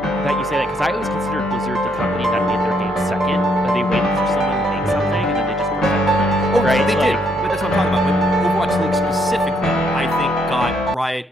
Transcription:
grand piano
0.03 G1 G2 C5
0.16 A4
0.29 C5 C6
0.41 G3
0.53 A5
0.65 A4
0.78 C5 C6
0.90 G3
1.02 G2 C5
1.14 A4
1.27 C5 C6
1.39 G3
1.51 A5
1.63 A4
1.75 C5 C6
1.87 G3
1.99 F#1 F#2 D5
2.12 A4
2.24 D5 C6
2.36 F#3 D4
2.48 A5
2.60 A4
2.71 D5 C6
2.83 F#3
2.96 F#2 D5
3.08 A4
3.20 D5 C6
3.32 F#3 D4
3.44 A5
3.56 A4
3.68 D5 C6
3.80 F#3
3.92 G1 G2 D5
4.05 G4
4.17 D5 B5
4.29 D3 D4
4.40 G5
4.52 G4
4.64 D5 B5
4.76 D3
4.88 D3 D5
5.00 G4
5.12 D5 B5
5.23 D3 D4
5.35 G5
5.47 G4
5.59 D5 B5
5.72 D3
5.82 G1 G2 C#5
5.95 A4
6.07 C#5 A5
6.19 G3
6.31 A5
6.42 A4
6.55 C#5 A5
6.67 G3
6.79 G2 C#5
6.91 A4
7.02 C#5 A5
7.14 G3
7.26 A5
7.38 A4
7.50 C#5 A5
7.61 G3
7.71 F#1 F#2 D5
7.84 A4
7.96 D5 A5
8.09 F#3 D4
8.21 A5
8.32 A4
8.44 D5 A5
8.56 F#3
8.69 F#2 D5
8.81 A4
8.92 D4 D5 A5
9.03 F#3
9.16 A5
9.27 A4
9.40 D5 A5
9.52 F#3
9.62 E1 E2 E5
9.75 B4
9.87 E5 G5
10.00 B2
10.12 B5
10.24 B4
10.37 E5 G5
10.48 B2
10.61 C2 E5
10.73 C5
10.86 E5 A5

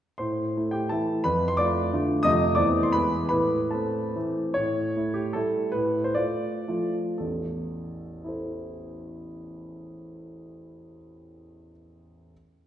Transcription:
grand piano
0.18 A2 C5 C6
0.57 A3 E4
0.71 G4 G5
0.89 E3 A3 E4 A4 A5
1.24 F2 B4 B5
1.48 C6
1.57 A3 F4 D5 D6
1.93 D3 A3 F4
2.23 F2 C3 A3 F4 D#5 D#6
2.55 E2 E3 A3 C4 D5 D6
2.83 C6
2.92 E2 E3 G#3 B3 B4 B5
3.29 A2 B4 B5
3.71 A3 C4 A4 A5
4.15 E3 A3 C4
4.54 A2 C#5
4.97 A3 E4
5.14 G4
5.33 G3 A3 E4 A4
5.72 A2 B4
6.04 C5
6.15 A3 F4 D5
6.68 F3 A3 F4
7.18 A1 E2 A4
8.24 E4 A4 C5

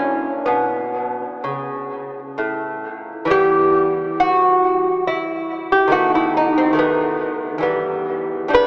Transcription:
lute
Already playing: F#2 A#3 C#4
0.46 B2 B3
1.44 C#3
2.38 A2
3.25 E3 G3
3.30 B3 G4
4.20 F#4
5.07 E4
5.72 G4
5.88 D#3 A3 B3
5.92 F#4
6.15 E4
6.37 D#4
6.58 C4
6.73 D#3 A3
6.79 B3
7.58 E3 G3
7.63 B3
8.48 G2 G3
8.53 B3 B4

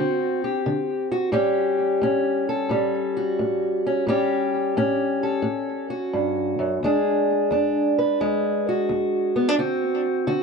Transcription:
steel-string acoustic guitar
Already playing: D3 C4 F#4
0.44 G4
0.66 D3
1.12 F#4
1.32 A2 G3 C#4 G4
2.01 A2 C#4
2.49 A4
2.69 A2 G3
3.17 F#4
3.39 A2
3.86 C#4
4.07 A2 G3 C#4 G4
4.77 A2 C#4
5.23 A4
5.42 A2
5.90 F#4
6.13 G2
6.59 F#2
6.83 E2 G#3 D4 G#4
7.51 E2 D4
7.98 B4
8.20 E2 G#3
8.69 F#4
8.89 E2
9.36 B3
9.49 D4
9.58 D3 C4 F#4
10.27 D3 F#4

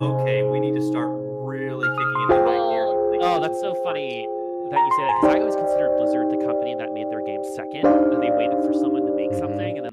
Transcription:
fm electric piano
Already playing: C3 D#4 G#4 C5 G#5
1.83 F6
1.98 D#6
2.15 C6
2.29 F4 G#4 C5 G5
4.76 A#5
4.91 C6
5.09 G#5
5.23 D#4 G4 C5 D5 G5
7.83 D4 G4 C5 D5 F5
7.90 D#4

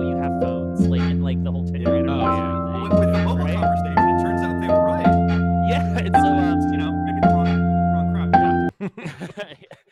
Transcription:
felt piano
Already playing: F2 C4 F4 C5 D5 F5
0.41 C5
0.79 F2
1.86 C4 E4 D5
2.21 G5 C6
2.26 E6
2.91 F2 D#5
3.62 F5
3.97 C4 F4 A5
4.69 D#5
5.04 F2 F5
6.14 C4 D4 G5
7.23 F2 F5
8.33 C4 F4 G5

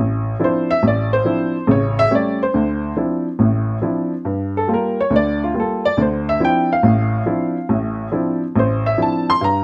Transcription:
upright piano
Already playing: A1
0.40 F3 C4 D4 E4
0.44 C5
0.71 E5
0.83 A1
0.87 D5
1.13 C5
1.25 F3 C4 D4 E4
1.67 A1 C#3 C#5
1.99 E5
2.11 G3 A3 C#4
2.15 D5
2.43 C5
2.54 D2 D3
2.96 F3 C4 D4 E4
3.39 A1 A2
3.82 F3 C4 D4 E4
4.25 G2
4.57 A4
4.68 G3 A#3 F4
4.74 A#4
5.01 C#5
5.10 D2 D3
5.16 D5
5.44 F4
5.54 G3 A#3 F4
5.60 A4
5.85 D5
5.97 D2 D3
6.02 C5
6.29 E5
6.40 F3 C4 D4 E4
6.45 G5
6.73 F5
6.83 A1 A2
7.26 F3 C4 D4 E4
7.69 A1 A2
8.12 F3 C4 D4 E4
8.56 A1 C5
8.86 E5
8.98 F3 C4 D4 E4
9.02 A5
9.30 C6
9.41 G2 A#5

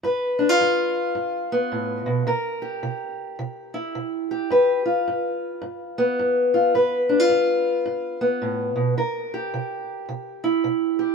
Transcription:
steel-string acoustic guitar
0.03 G2 B4
0.39 D4
0.49 F4
0.61 G2
1.15 G2
1.52 B3
1.72 A2
2.06 B2
2.27 C3 A#4
2.62 G4
2.83 C3
3.39 C3
3.74 E4
3.95 C3
4.31 G4
4.50 G2 B4
4.86 F4
5.08 G2
5.62 G2
5.98 B3
6.19 G2
6.54 F4
6.75 G2 B4
7.09 D4
7.20 F4
7.29 G2
7.86 G2
8.21 B3
8.42 A2
8.76 B2
8.97 C3 A#4
9.34 G4
9.54 C3
10.09 C3
10.44 E4
10.64 C3
10.99 G4

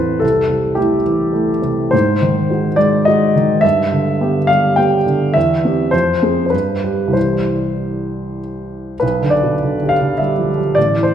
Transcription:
upright piano
Already playing: A1 E2 E3 C4 E4 A4 B4 C5
0.20 C2 A4
0.49 C3
0.75 A3 E4 G4
1.06 E3
1.33 A3 E4
1.62 C3
1.91 G#2 C5
2.22 D#3
2.50 G#3 F#4
2.76 G#3 D5
3.05 G#3 F#4 D#5
3.36 D#3
3.61 G2 E5
3.92 D3
4.21 B3 G4
4.47 G3 F5
4.76 B3 G4 G5
5.06 D3
5.34 E2 E5
5.65 C4 G4
5.91 F2 C5
6.22 C4 G#4
6.46 B4 C5
6.52 G2
6.84 G3 G4
7.07 C2
7.12 E3 G3 G4 C5
9.00 B1 B4
9.22 D3
9.30 D5
9.43 B2
9.63 D3
9.83 G4
9.89 F5
10.02 D3
10.18 G3 E5
10.39 F3
10.58 G3
10.75 A1 D5
10.96 E3
11.03 C5

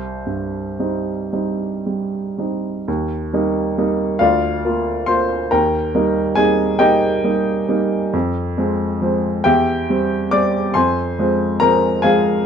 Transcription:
upright piano
Already playing: C2 C5
0.26 G2
0.80 G3 C4 D#4
1.33 G3 C4 D#4
1.86 G3
2.38 G3 C4 D#4
2.88 D#2
3.33 G3 A#3 D#4
3.78 G3 A#3 D#4
4.19 D2 F4 D5 F5
4.65 A#3 F4
5.06 A#3 F4 C5 C6
5.51 D#2 A#4 G5 A#5
5.95 G3 A#3 D#4
6.35 G3 A#3 D#4 G#4 G#5
6.79 G3 A#3 D#4 G4 D#5 G5
7.24 G3 A#3 D#4
7.69 G3 A#3 D#4
8.13 F2
8.58 F3 G#3 C4
9.02 F3 G#3 C4
9.44 E2 G4 E5 G5
9.90 G3 C4
10.31 G3 C4 D5 D6
10.74 F2 C5 G#5 C6
11.19 F3 G#3 C4
11.60 F3 G#3 C4 A#4 A#5
12.02 F3 G#3 C4 G#4 F5 G#5

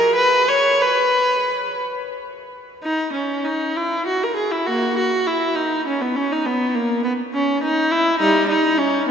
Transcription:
viola
Already playing: A#4
0.16 B4
0.48 C#5
0.81 B4
2.83 D#4
3.13 C#4
3.45 D#4
3.76 E4
4.06 F#4
4.24 A#4
4.36 G#4
4.52 E4
4.66 A#3 F#4
4.97 F#4
5.27 E4
5.55 D#4
5.87 C#4
6.01 B3
6.16 C#4
6.32 D#4
6.46 B3
6.75 A#3
7.04 B3
7.34 C#4
7.63 D#4
7.91 E4
8.19 G3 D#4
8.49 D#4
8.78 C#4

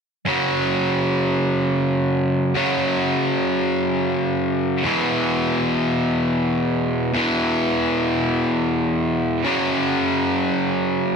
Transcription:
distorted electric guitar
0.25 F#2 C#3 F#3
2.55 F#2 C#3 F#3
4.83 E2 B2 E3
7.14 E2 B2 E3
9.44 F#2 C#3 F#3

